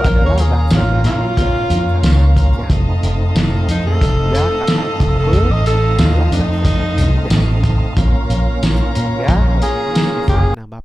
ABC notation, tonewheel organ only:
X:1
M:4/4
L:1/8
Q:1/4=91
K:Bbm
V:1 name="Tonewheel organ"
[B,DF]8 | [=A,CE]8- | [=A,CE]8 | [B,DF]8 |]